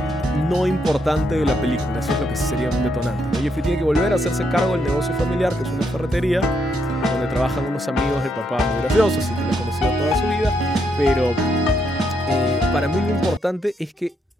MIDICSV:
0, 0, Header, 1, 6, 480
1, 0, Start_track
1, 0, Tempo, 618557
1, 1146, Time_signature, 4, 2, 24, 8
1, 10376, End_track
2, 0, Start_track
2, 0, Title_t, "Violin section"
2, 0, Program_c, 0, 48
2, 6908, Note_on_c, 0, 80, 90
2, 6910, Note_on_c, 0, 68, 88
2, 10376, Note_off_c, 0, 68, 0
2, 10376, Note_off_c, 0, 80, 0
2, 10376, End_track
3, 0, Start_track
3, 0, Title_t, "Upright piano"
3, 0, Program_c, 1, 0
3, 0, Control_c, 1, 64, 127
3, 0, Note_on_c, 1, 44, 63
3, 0, Note_on_c, 1, 52, 83
3, 0, Note_on_c, 1, 68, 67
3, 0, Note_on_c, 1, 73, 70
3, 0, Note_on_c, 1, 75, 86
3, 0, Note_on_c, 1, 78, 81
3, 0, Note_on_c, 1, 80, 68
3, 531, Note_off_c, 1, 52, 0
3, 533, Note_off_c, 1, 68, 0
3, 535, Note_off_c, 1, 73, 0
3, 538, Note_off_c, 1, 78, 0
3, 901, Note_off_c, 1, 44, 0
3, 901, Note_on_c, 1, 44, 64
3, 1136, Note_on_c, 1, 52, 71
3, 1138, Note_on_c, 1, 68, 71
3, 1141, Note_on_c, 1, 73, 65
3, 1148, Note_on_c, 1, 78, 80
3, 1558, Note_off_c, 1, 52, 0
3, 1559, Note_off_c, 1, 68, 0
3, 1560, Note_off_c, 1, 73, 0
3, 1564, Note_off_c, 1, 78, 0
3, 1593, Note_off_c, 1, 44, 0
3, 1612, Note_on_c, 1, 52, 79
3, 1618, Note_on_c, 1, 68, 74
3, 1622, Note_on_c, 1, 73, 72
3, 1631, Note_off_c, 1, 75, 0
3, 1631, Note_on_c, 1, 75, 94
3, 2453, Note_off_c, 1, 52, 0
3, 2456, Note_off_c, 1, 68, 0
3, 2458, Note_off_c, 1, 73, 0
3, 2462, Note_off_c, 1, 75, 0
3, 3066, Note_on_c, 1, 66, 82
3, 3067, Note_on_c, 1, 68, 74
3, 3072, Note_on_c, 1, 47, 68
3, 3075, Note_on_c, 1, 71, 79
3, 3078, Control_c, 1, 64, 0
3, 3080, Note_on_c, 1, 76, 95
3, 3081, Note_off_c, 1, 80, 0
3, 3214, Control_c, 1, 64, 127
3, 3484, Note_off_c, 1, 66, 0
3, 3484, Note_off_c, 1, 68, 0
3, 3488, Note_off_c, 1, 71, 0
3, 3491, Note_off_c, 1, 76, 0
3, 3536, Note_on_c, 1, 66, 85
3, 3542, Note_on_c, 1, 68, 75
3, 3548, Note_on_c, 1, 71, 82
3, 3552, Note_on_c, 1, 76, 89
3, 3760, Note_off_c, 1, 47, 0
3, 4375, Note_off_c, 1, 66, 0
3, 4379, Note_off_c, 1, 68, 0
3, 4382, Note_off_c, 1, 71, 0
3, 4384, Note_off_c, 1, 76, 0
3, 4980, Note_on_c, 1, 67, 78
3, 4982, Note_on_c, 1, 70, 75
3, 4989, Note_on_c, 1, 43, 75
3, 4990, Note_on_c, 1, 72, 75
3, 4994, Note_on_c, 1, 76, 93
3, 4998, Control_c, 1, 64, 0
3, 5133, Control_c, 1, 64, 127
3, 5401, Note_off_c, 1, 67, 0
3, 5402, Note_off_c, 1, 70, 0
3, 5406, Note_off_c, 1, 72, 0
3, 5408, Note_off_c, 1, 76, 0
3, 5447, Note_on_c, 1, 67, 74
3, 5453, Note_on_c, 1, 70, 75
3, 5460, Note_on_c, 1, 72, 71
3, 5464, Note_on_c, 1, 76, 91
3, 5679, Note_off_c, 1, 43, 0
3, 5939, Note_off_c, 1, 67, 0
3, 5942, Note_off_c, 1, 70, 0
3, 5945, Note_off_c, 1, 72, 0
3, 5947, Note_off_c, 1, 76, 0
3, 6179, Note_on_c, 1, 67, 96
3, 6184, Note_on_c, 1, 70, 104
3, 6186, Note_on_c, 1, 72, 95
3, 6193, Note_on_c, 1, 76, 86
3, 6347, Note_off_c, 1, 67, 0
3, 6350, Note_off_c, 1, 70, 0
3, 6351, Note_off_c, 1, 72, 0
3, 6355, Note_off_c, 1, 76, 0
3, 6664, Note_on_c, 1, 67, 100
3, 6669, Note_on_c, 1, 70, 94
3, 6674, Note_on_c, 1, 72, 93
3, 6678, Note_on_c, 1, 76, 95
3, 6830, Note_off_c, 1, 67, 0
3, 6833, Note_off_c, 1, 70, 0
3, 6836, Note_off_c, 1, 72, 0
3, 6838, Note_off_c, 1, 76, 0
3, 6903, Note_on_c, 1, 53, 65
3, 6907, Note_on_c, 1, 56, 57
3, 6910, Note_on_c, 1, 59, 71
3, 6919, Control_c, 1, 64, 0
3, 7046, Control_c, 1, 64, 127
3, 7226, Note_off_c, 1, 53, 0
3, 7228, Note_off_c, 1, 56, 0
3, 7229, Note_off_c, 1, 59, 0
3, 7616, Note_on_c, 1, 78, 94
3, 7633, Note_on_c, 1, 66, 73
3, 7671, Note_off_c, 1, 78, 0
3, 7686, Note_off_c, 1, 66, 0
3, 7849, Note_on_c, 1, 80, 113
3, 7867, Note_on_c, 1, 68, 86
3, 8558, Note_off_c, 1, 68, 0
3, 8584, Note_on_c, 1, 77, 104
3, 8599, Note_on_c, 1, 65, 76
3, 8602, Note_off_c, 1, 80, 0
3, 8825, Note_on_c, 1, 53, 69
3, 8829, Note_on_c, 1, 56, 56
3, 8836, Note_on_c, 1, 59, 68
3, 9036, Note_off_c, 1, 77, 0
3, 9043, Note_off_c, 1, 65, 0
3, 9052, Note_on_c, 1, 75, 122
3, 9066, Note_on_c, 1, 63, 77
3, 9510, Note_off_c, 1, 75, 0
3, 9517, Note_off_c, 1, 63, 0
3, 9540, Note_on_c, 1, 77, 81
3, 9553, Note_on_c, 1, 65, 66
3, 9770, Note_off_c, 1, 77, 0
3, 9775, Note_off_c, 1, 65, 0
3, 9782, Note_on_c, 1, 77, 80
3, 9793, Note_on_c, 1, 65, 72
3, 10019, Note_off_c, 1, 53, 0
3, 10022, Note_off_c, 1, 56, 0
3, 10025, Note_off_c, 1, 59, 0
3, 10030, Note_on_c, 1, 53, 55
3, 10033, Note_on_c, 1, 56, 48
3, 10037, Note_on_c, 1, 59, 56
3, 10235, Note_off_c, 1, 77, 0
3, 10240, Note_off_c, 1, 65, 0
3, 10246, Note_off_c, 1, 53, 0
3, 10248, Note_off_c, 1, 56, 0
3, 10250, Note_off_c, 1, 59, 0
3, 10376, End_track
4, 0, Start_track
4, 0, Title_t, "Steel-string acoustic guitar"
4, 0, Program_c, 2, 25
4, 0, Note_on_c, 2, 63, 72
4, 173, Note_off_c, 2, 63, 0
4, 185, Note_on_c, 2, 59, 80
4, 299, Note_off_c, 2, 59, 0
4, 545, Note_on_c, 2, 61, 69
4, 660, Note_off_c, 2, 61, 0
4, 1145, Note_on_c, 2, 63, 100
4, 1374, Note_off_c, 2, 63, 0
4, 1507, Note_on_c, 2, 61, 69
4, 1621, Note_off_c, 2, 61, 0
4, 1872, Note_on_c, 2, 63, 70
4, 2098, Note_off_c, 2, 63, 0
4, 2114, Note_on_c, 2, 59, 81
4, 2225, Note_off_c, 2, 59, 0
4, 2473, Note_on_c, 2, 61, 73
4, 2585, Note_off_c, 2, 61, 0
4, 2831, Note_on_c, 2, 63, 82
4, 2944, Note_off_c, 2, 63, 0
4, 3072, Note_on_c, 2, 64, 101
4, 3298, Note_off_c, 2, 64, 0
4, 3431, Note_on_c, 2, 61, 74
4, 3544, Note_off_c, 2, 61, 0
4, 3783, Note_on_c, 2, 64, 73
4, 4014, Note_off_c, 2, 64, 0
4, 4027, Note_on_c, 2, 59, 92
4, 4142, Note_off_c, 2, 59, 0
4, 4386, Note_on_c, 2, 61, 74
4, 4501, Note_off_c, 2, 61, 0
4, 4989, Note_on_c, 2, 64, 121
4, 5217, Note_off_c, 2, 64, 0
4, 5352, Note_on_c, 2, 60, 78
4, 5465, Note_off_c, 2, 60, 0
4, 5710, Note_on_c, 2, 64, 72
4, 5938, Note_off_c, 2, 64, 0
4, 6908, Note_on_c, 2, 63, 114
4, 7137, Note_off_c, 2, 63, 0
4, 7275, Note_on_c, 2, 61, 92
4, 7387, Note_off_c, 2, 61, 0
4, 7637, Note_on_c, 2, 63, 88
4, 7862, Note_off_c, 2, 63, 0
4, 7876, Note_on_c, 2, 59, 95
4, 7987, Note_off_c, 2, 59, 0
4, 8229, Note_on_c, 2, 61, 96
4, 8344, Note_off_c, 2, 61, 0
4, 8828, Note_on_c, 2, 63, 127
4, 9057, Note_off_c, 2, 63, 0
4, 9194, Note_on_c, 2, 61, 85
4, 9307, Note_off_c, 2, 61, 0
4, 9556, Note_on_c, 2, 63, 78
4, 9781, Note_off_c, 2, 63, 0
4, 9793, Note_on_c, 2, 59, 89
4, 9906, Note_off_c, 2, 59, 0
4, 10154, Note_on_c, 2, 61, 89
4, 10266, Note_off_c, 2, 61, 0
4, 10376, End_track
5, 0, Start_track
5, 0, Title_t, "Picked electric bass"
5, 0, Program_c, 3, 34
5, 0, Note_on_c, 3, 37, 86
5, 140, Note_off_c, 3, 37, 0
5, 183, Note_on_c, 3, 37, 84
5, 381, Note_off_c, 3, 37, 0
5, 419, Note_on_c, 3, 37, 77
5, 619, Note_off_c, 3, 37, 0
5, 662, Note_on_c, 3, 37, 91
5, 861, Note_off_c, 3, 37, 0
5, 903, Note_on_c, 3, 37, 78
5, 1101, Note_off_c, 3, 37, 0
5, 1145, Note_on_c, 3, 37, 70
5, 1342, Note_off_c, 3, 37, 0
5, 1390, Note_on_c, 3, 37, 105
5, 1586, Note_off_c, 3, 37, 0
5, 1630, Note_on_c, 3, 37, 98
5, 1826, Note_off_c, 3, 37, 0
5, 1863, Note_on_c, 3, 37, 84
5, 2062, Note_off_c, 3, 37, 0
5, 2105, Note_on_c, 3, 37, 90
5, 2303, Note_off_c, 3, 37, 0
5, 2347, Note_on_c, 3, 35, 90
5, 2544, Note_off_c, 3, 35, 0
5, 2585, Note_on_c, 3, 37, 89
5, 2783, Note_off_c, 3, 37, 0
5, 2829, Note_on_c, 3, 37, 78
5, 3026, Note_off_c, 3, 37, 0
5, 3068, Note_on_c, 3, 35, 91
5, 3265, Note_off_c, 3, 35, 0
5, 3306, Note_on_c, 3, 35, 101
5, 3504, Note_off_c, 3, 35, 0
5, 3550, Note_on_c, 3, 35, 92
5, 3746, Note_off_c, 3, 35, 0
5, 3786, Note_on_c, 3, 35, 84
5, 3984, Note_off_c, 3, 35, 0
5, 4028, Note_on_c, 3, 35, 90
5, 4226, Note_off_c, 3, 35, 0
5, 4267, Note_on_c, 3, 33, 87
5, 4465, Note_off_c, 3, 33, 0
5, 4508, Note_on_c, 3, 35, 95
5, 4705, Note_off_c, 3, 35, 0
5, 4749, Note_on_c, 3, 35, 87
5, 4946, Note_off_c, 3, 35, 0
5, 4986, Note_on_c, 3, 36, 89
5, 5184, Note_off_c, 3, 36, 0
5, 5228, Note_on_c, 3, 36, 95
5, 5425, Note_off_c, 3, 36, 0
5, 5464, Note_on_c, 3, 36, 95
5, 5663, Note_off_c, 3, 36, 0
5, 5706, Note_on_c, 3, 36, 93
5, 5904, Note_off_c, 3, 36, 0
5, 6187, Note_on_c, 3, 36, 85
5, 6352, Note_off_c, 3, 36, 0
5, 6667, Note_on_c, 3, 36, 95
5, 6832, Note_off_c, 3, 36, 0
5, 6906, Note_on_c, 3, 29, 83
5, 7105, Note_off_c, 3, 29, 0
5, 7147, Note_on_c, 3, 29, 124
5, 7345, Note_off_c, 3, 29, 0
5, 7385, Note_on_c, 3, 29, 119
5, 7584, Note_off_c, 3, 29, 0
5, 7623, Note_on_c, 3, 30, 85
5, 7823, Note_off_c, 3, 30, 0
5, 7865, Note_on_c, 3, 29, 112
5, 8064, Note_off_c, 3, 29, 0
5, 8104, Note_on_c, 3, 29, 100
5, 8304, Note_off_c, 3, 29, 0
5, 8344, Note_on_c, 3, 29, 102
5, 8544, Note_off_c, 3, 29, 0
5, 8588, Note_on_c, 3, 29, 96
5, 8786, Note_off_c, 3, 29, 0
5, 8831, Note_on_c, 3, 29, 88
5, 9028, Note_off_c, 3, 29, 0
5, 9070, Note_on_c, 3, 29, 123
5, 9267, Note_off_c, 3, 29, 0
5, 9305, Note_on_c, 3, 29, 108
5, 9504, Note_off_c, 3, 29, 0
5, 9545, Note_on_c, 3, 30, 85
5, 9744, Note_off_c, 3, 30, 0
5, 9788, Note_on_c, 3, 29, 118
5, 9986, Note_off_c, 3, 29, 0
5, 10027, Note_on_c, 3, 29, 95
5, 10225, Note_off_c, 3, 29, 0
5, 10266, Note_on_c, 3, 29, 93
5, 10376, Note_off_c, 3, 29, 0
5, 10376, End_track
6, 0, Start_track
6, 0, Title_t, "Drums"
6, 64, Note_on_c, 9, 38, 33
6, 142, Note_off_c, 9, 38, 0
6, 180, Note_on_c, 9, 42, 79
6, 182, Note_on_c, 9, 36, 79
6, 258, Note_off_c, 9, 42, 0
6, 260, Note_off_c, 9, 36, 0
6, 420, Note_on_c, 9, 42, 76
6, 498, Note_off_c, 9, 42, 0
6, 659, Note_on_c, 9, 38, 99
6, 662, Note_on_c, 9, 42, 81
6, 737, Note_off_c, 9, 38, 0
6, 739, Note_off_c, 9, 42, 0
6, 897, Note_on_c, 9, 42, 60
6, 904, Note_on_c, 9, 36, 91
6, 974, Note_off_c, 9, 42, 0
6, 982, Note_off_c, 9, 36, 0
6, 1142, Note_on_c, 9, 42, 78
6, 1144, Note_on_c, 9, 36, 88
6, 1219, Note_off_c, 9, 42, 0
6, 1222, Note_off_c, 9, 36, 0
6, 1383, Note_on_c, 9, 42, 69
6, 1461, Note_off_c, 9, 42, 0
6, 1623, Note_on_c, 9, 38, 95
6, 1623, Note_on_c, 9, 42, 68
6, 1700, Note_off_c, 9, 38, 0
6, 1701, Note_off_c, 9, 42, 0
6, 1862, Note_on_c, 9, 42, 76
6, 1863, Note_on_c, 9, 36, 76
6, 1940, Note_off_c, 9, 42, 0
6, 1941, Note_off_c, 9, 36, 0
6, 1986, Note_on_c, 9, 38, 34
6, 2063, Note_off_c, 9, 38, 0
6, 2103, Note_on_c, 9, 42, 75
6, 2105, Note_on_c, 9, 36, 74
6, 2180, Note_off_c, 9, 42, 0
6, 2183, Note_off_c, 9, 36, 0
6, 2343, Note_on_c, 9, 42, 78
6, 2421, Note_off_c, 9, 42, 0
6, 2583, Note_on_c, 9, 38, 93
6, 2586, Note_on_c, 9, 42, 86
6, 2661, Note_off_c, 9, 38, 0
6, 2663, Note_off_c, 9, 42, 0
6, 2821, Note_on_c, 9, 42, 62
6, 2828, Note_on_c, 9, 36, 88
6, 2899, Note_off_c, 9, 42, 0
6, 2905, Note_off_c, 9, 36, 0
6, 3066, Note_on_c, 9, 42, 88
6, 3067, Note_on_c, 9, 36, 93
6, 3144, Note_off_c, 9, 42, 0
6, 3145, Note_off_c, 9, 36, 0
6, 3305, Note_on_c, 9, 42, 79
6, 3382, Note_off_c, 9, 42, 0
6, 3546, Note_on_c, 9, 38, 99
6, 3547, Note_on_c, 9, 42, 78
6, 3624, Note_off_c, 9, 38, 0
6, 3624, Note_off_c, 9, 42, 0
6, 3786, Note_on_c, 9, 36, 86
6, 3786, Note_on_c, 9, 42, 68
6, 3864, Note_off_c, 9, 36, 0
6, 3864, Note_off_c, 9, 42, 0
6, 4028, Note_on_c, 9, 42, 75
6, 4029, Note_on_c, 9, 36, 90
6, 4106, Note_off_c, 9, 36, 0
6, 4106, Note_off_c, 9, 42, 0
6, 4268, Note_on_c, 9, 42, 79
6, 4346, Note_off_c, 9, 42, 0
6, 4507, Note_on_c, 9, 38, 103
6, 4510, Note_on_c, 9, 42, 82
6, 4585, Note_off_c, 9, 38, 0
6, 4588, Note_off_c, 9, 42, 0
6, 4744, Note_on_c, 9, 42, 70
6, 4749, Note_on_c, 9, 36, 94
6, 4822, Note_off_c, 9, 42, 0
6, 4826, Note_off_c, 9, 36, 0
6, 4984, Note_on_c, 9, 42, 82
6, 4987, Note_on_c, 9, 36, 89
6, 5061, Note_off_c, 9, 42, 0
6, 5065, Note_off_c, 9, 36, 0
6, 5225, Note_on_c, 9, 42, 81
6, 5302, Note_off_c, 9, 42, 0
6, 5467, Note_on_c, 9, 38, 108
6, 5467, Note_on_c, 9, 42, 76
6, 5544, Note_off_c, 9, 38, 0
6, 5544, Note_off_c, 9, 42, 0
6, 5706, Note_on_c, 9, 36, 78
6, 5710, Note_on_c, 9, 42, 74
6, 5784, Note_off_c, 9, 36, 0
6, 5787, Note_off_c, 9, 42, 0
6, 5826, Note_on_c, 9, 38, 34
6, 5904, Note_off_c, 9, 38, 0
6, 6186, Note_on_c, 9, 38, 103
6, 6186, Note_on_c, 9, 49, 90
6, 6188, Note_on_c, 9, 36, 121
6, 6264, Note_off_c, 9, 38, 0
6, 6264, Note_off_c, 9, 49, 0
6, 6265, Note_off_c, 9, 36, 0
6, 6665, Note_on_c, 9, 38, 115
6, 6665, Note_on_c, 9, 49, 87
6, 6667, Note_on_c, 9, 36, 114
6, 6743, Note_off_c, 9, 38, 0
6, 6743, Note_off_c, 9, 49, 0
6, 6744, Note_off_c, 9, 36, 0
6, 6903, Note_on_c, 9, 49, 115
6, 6906, Note_on_c, 9, 36, 105
6, 6981, Note_off_c, 9, 49, 0
6, 6984, Note_off_c, 9, 36, 0
6, 7142, Note_on_c, 9, 42, 84
6, 7220, Note_off_c, 9, 42, 0
6, 7384, Note_on_c, 9, 38, 121
6, 7385, Note_on_c, 9, 42, 82
6, 7462, Note_off_c, 9, 38, 0
6, 7462, Note_off_c, 9, 42, 0
6, 7625, Note_on_c, 9, 36, 97
6, 7625, Note_on_c, 9, 42, 82
6, 7703, Note_off_c, 9, 36, 0
6, 7703, Note_off_c, 9, 42, 0
6, 7867, Note_on_c, 9, 42, 83
6, 7868, Note_on_c, 9, 36, 92
6, 7944, Note_off_c, 9, 42, 0
6, 7945, Note_off_c, 9, 36, 0
6, 8106, Note_on_c, 9, 36, 110
6, 8107, Note_on_c, 9, 42, 89
6, 8184, Note_off_c, 9, 36, 0
6, 8185, Note_off_c, 9, 42, 0
6, 8343, Note_on_c, 9, 38, 103
6, 8345, Note_on_c, 9, 42, 100
6, 8420, Note_off_c, 9, 38, 0
6, 8423, Note_off_c, 9, 42, 0
6, 8585, Note_on_c, 9, 42, 74
6, 8590, Note_on_c, 9, 36, 98
6, 8663, Note_off_c, 9, 42, 0
6, 8667, Note_off_c, 9, 36, 0
6, 8831, Note_on_c, 9, 42, 99
6, 8909, Note_off_c, 9, 42, 0
6, 9069, Note_on_c, 9, 42, 82
6, 9070, Note_on_c, 9, 36, 112
6, 9146, Note_off_c, 9, 42, 0
6, 9148, Note_off_c, 9, 36, 0
6, 9309, Note_on_c, 9, 38, 110
6, 9310, Note_on_c, 9, 42, 76
6, 9387, Note_off_c, 9, 38, 0
6, 9387, Note_off_c, 9, 42, 0
6, 9550, Note_on_c, 9, 42, 90
6, 9628, Note_off_c, 9, 42, 0
6, 9668, Note_on_c, 9, 38, 42
6, 9746, Note_off_c, 9, 38, 0
6, 9788, Note_on_c, 9, 42, 86
6, 9790, Note_on_c, 9, 36, 91
6, 9866, Note_off_c, 9, 42, 0
6, 9867, Note_off_c, 9, 36, 0
6, 10028, Note_on_c, 9, 42, 91
6, 10106, Note_off_c, 9, 42, 0
6, 10265, Note_on_c, 9, 38, 120
6, 10267, Note_on_c, 9, 42, 107
6, 10342, Note_off_c, 9, 38, 0
6, 10345, Note_off_c, 9, 42, 0
6, 10376, End_track
0, 0, End_of_file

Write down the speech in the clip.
no importante de la película, eso es lo que sería un detonante. ¿no? Jeffrey tiene que volver a hacerse cargo del negocio familiar, que es una ferretería donde trabajan unos amigos del papá muy graciosos y que le ha conocido toda su vida, pero eh, para mí lo importante es que